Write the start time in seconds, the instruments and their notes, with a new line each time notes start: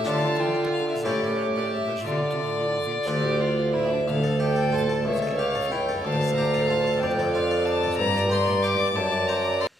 0.06 harpsichord D3 D4 F4 A4, bassoon D3, violin F4 A5
0.40 violin G5
0.72 violin F5
0.89 violin E5
1.04 harpsichord A2 C#4 G4 A4, bassoon A2, violin G4 D5
1.37 violin C#5
1.55 violin D5
1.71 violin E5
2.05 harpsichord D3, bassoon D3, violin F4 D5
3.07 harpsichord D2 D4 F4 A4, bassoon D2, violin G4
3.41 violin F4
3.74 violin E4 E5
3.92 violin D4
4.08 harpsichord D2, bassoon D2, violin A4 F5
4.24 harpsichord A4
4.40 harpsichord G4, violin G5
4.56 harpsichord A4
4.72 harpsichord F4, violin A5
4.89 harpsichord A4
5.05 harpsichord C#2, bassoon C#2, violin C#5 E5
5.22 harpsichord A4
5.38 harpsichord G4, violin F5
5.55 harpsichord A4
5.71 harpsichord E4, violin G5
5.89 harpsichord A4
6.04 harpsichord D2, bassoon D2, violin F5 A5
6.21 harpsichord A4
6.36 harpsichord G4, violin A#5
6.54 harpsichord A4
6.68 harpsichord F4, violin A5
6.87 harpsichord A4
7.00 bassoon F2, harpsichord F2 D5, violin D5 G5
7.19 harpsichord A4
7.33 harpsichord F4, violin F5
7.51 harpsichord A4
7.65 harpsichord D5, violin A5
7.83 harpsichord A4
7.98 harpsichord G2, bassoon G2, violin D5 A#5
8.15 harpsichord D5
8.31 harpsichord C5, violin C6
8.48 harpsichord D5
8.63 harpsichord G4, violin D6
8.80 harpsichord D5
8.96 harpsichord F#2, bassoon F#2, violin D5 A5
9.12 harpsichord D5
9.28 harpsichord C5, violin A#5
9.45 harpsichord D5
9.61 harpsichord A4, violin C6